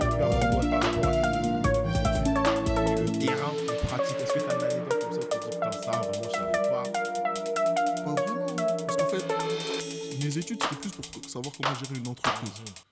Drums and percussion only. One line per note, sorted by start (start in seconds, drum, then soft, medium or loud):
0.01 closed hi-hat medium
0.11 closed hi-hat medium
0.32 closed hi-hat medium
0.42 closed hi-hat medium
0.52 closed hi-hat soft
0.62 closed hi-hat medium
0.83 clap loud
0.83 closed hi-hat medium
0.93 closed hi-hat medium
1.03 closed hi-hat medium
1.13 closed hi-hat medium
1.24 closed hi-hat medium
1.33 closed hi-hat medium
1.44 closed hi-hat medium
1.64 closed hi-hat medium
1.74 closed hi-hat medium
1.95 closed hi-hat medium
2.05 closed hi-hat medium
2.15 closed hi-hat soft
2.25 closed hi-hat medium
2.25 open hi-hat medium
2.36 closed hi-hat soft
2.46 clap loud
2.46 closed hi-hat medium
2.56 closed hi-hat medium
2.66 closed hi-hat medium
2.76 closed hi-hat medium
2.87 closed hi-hat medium
2.97 closed hi-hat medium
3.07 closed hi-hat medium
3.14 closed hi-hat medium
3.21 closed hi-hat medium
3.27 closed hi-hat medium
3.37 closed hi-hat medium
3.58 closed hi-hat medium
3.68 closed hi-hat medium
3.78 closed hi-hat soft
3.89 closed hi-hat medium
4.09 closed hi-hat medium
4.19 closed hi-hat medium
4.30 closed hi-hat medium
4.39 closed hi-hat medium
4.50 closed hi-hat medium
4.60 closed hi-hat medium
4.70 closed hi-hat medium
4.91 closed hi-hat medium
5.01 closed hi-hat medium
5.21 closed hi-hat medium
5.31 closed hi-hat medium
5.42 closed hi-hat soft
5.52 closed hi-hat medium
5.72 closed hi-hat medium
5.83 closed hi-hat medium
5.93 closed hi-hat medium
6.03 closed hi-hat medium
6.13 closed hi-hat medium
6.23 closed hi-hat medium
6.34 closed hi-hat medium
6.54 closed hi-hat medium
6.64 closed hi-hat medium
6.85 closed hi-hat medium
6.94 closed hi-hat medium
7.05 closed hi-hat soft
7.15 closed hi-hat medium
7.36 closed hi-hat medium
7.46 closed hi-hat medium
7.56 closed hi-hat medium
7.66 closed hi-hat medium
7.77 closed hi-hat medium
7.86 closed hi-hat medium
7.97 closed hi-hat medium
8.17 closed hi-hat medium
8.27 closed hi-hat medium
8.48 closed hi-hat medium
8.58 closed hi-hat medium
8.68 closed hi-hat soft
8.79 closed hi-hat medium
8.89 closed hi-hat soft
8.99 closed hi-hat medium
9.09 closed hi-hat medium
9.19 closed hi-hat medium
9.29 closed hi-hat medium
9.40 closed hi-hat medium
9.50 closed hi-hat medium
9.60 closed hi-hat medium
9.67 closed hi-hat medium
9.74 closed hi-hat medium
9.80 closed hi-hat medium
9.80 crash loud
9.91 closed hi-hat medium
10.11 closed hi-hat medium
10.21 closed hi-hat medium
10.31 closed hi-hat soft
10.42 closed hi-hat medium
10.62 clap loud
10.62 closed hi-hat medium
10.72 closed hi-hat medium
10.83 closed hi-hat medium
10.93 closed hi-hat medium
11.03 closed hi-hat medium
11.13 closed hi-hat medium
11.23 closed hi-hat medium
11.44 closed hi-hat medium
11.54 closed hi-hat medium
11.64 clap medium
11.75 closed hi-hat medium
11.84 closed hi-hat medium
11.95 closed hi-hat soft
12.05 closed hi-hat medium
12.25 clap loud
12.25 closed hi-hat medium
12.36 closed hi-hat medium
12.46 closed hi-hat medium
12.56 closed hi-hat medium
12.67 closed hi-hat medium
12.76 closed hi-hat medium